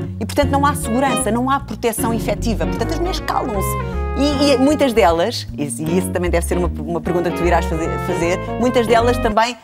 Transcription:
X:1
M:4/4
L:1/8
Q:"Swing" 1/4=154
K:Ebdor
V:1 name="Trumpet"
z4 d e z2 | z4 z B G E | (3D F A c B A4- | A2 z6 |
z4 G A B A | =A B c d c d e c |]
V:2 name="Hollow-body jazz guitar"
z2 [E,DF]3 [E,G,DF] z2 | z2 [E,G,DF]3 [E,G,DF] z2 | z6 [B,DAc] z | z6 [G,D_FB] z |
z [G,D_FB] z3 [G,DFB] z2 | z [F,EG=A] z3 [F,EGA] z2 |]
V:3 name="Trombone" clef=bass
z4 B, C z2 | z4 z G, E, C, | (3B,, D, F, A, G, F,4 | z8 |
z4 D, _F, G, F, | F, G, =A, B, A, B, C A, |]
V:4 name="Upright bass" clef=bass
G,,2 F,,2 E,,2 C,,2 | B,,, z F,,,2 G,,,2 A,,,2 | B,,,2 C,,2 D,,2 F,,2 | (3G,, _F,, D,, A,,2 B,,2 G,,2 |
D,,2 E,,2 _F,,2 D,,2 | C,,2 =A,,,2 F,,,2 G,,,2 |]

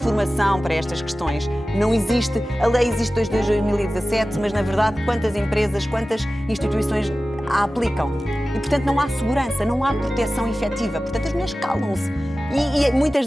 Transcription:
X:1
M:4/4
L:1/16
Q:1/4=73
K:Db
V:1 name="Clean electric guitar"
z6 A4 c4 B2 | A12- A2 z2 | z6 B2 A3 c3 d2 | d c3 d6 z6 |]
V:2 name="Upright piano"
[CEFA]16 | [CDEGB]16 | [DEFA]16 | [DEG=AB]12 _a f e d |]
V:3 name="Clean electric guitar"
z2 C2 F,2 C2 E2 C2 E2 C2 | A,,2 D2 G,2 D2 E2 D2 E2 D2 | z2 C2 F,2 C2 D E C2 E4 | A,,2 D2 G,2 D2 E2 D2 E2 D2 |]
V:4 name="Fingered electric bass" clef=bass
D,,6 D,,2 A,,,2 D,,2 C,,2 G,,,2 | A,,,6 G,,,2 E,,2 D,,4 C,,2 | D,,6 D,,2 A,,,2 D,,2 C,,2 G,,,2 | A,,,6 A,,,2 z A,, G,, E,,2 C,, C,,2 |]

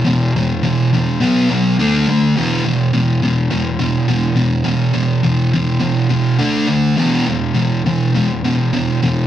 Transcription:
X:1
M:4/4
L:1/8
Q:1/4=104
K:Dmix
V:1 name="Distorted electric guitar" clef=bass
[E,,B,,] [E,,B,,] [E,,B,,] [E,,B,,] [B,,F,B,] [B,,F,] [D,A,D] [D,A,] | [E,,B,,E,] [E,,B,,] [E,,B,,] [E,,B,,] [E,,B,,] [E,,B,,] [E,,B,,] [E,,B,,] | [E,,B,,] [E,,B,,] [E,,B,,] [E,,B,,] [E,,B,,] [E,,B,,] [D,A,D] [D,A,] | [E,,B,,E,] [E,,B,,] [E,,B,,] [E,,B,,] [E,,B,,] [E,,B,,] [E,,B,,] [E,,B,,] |]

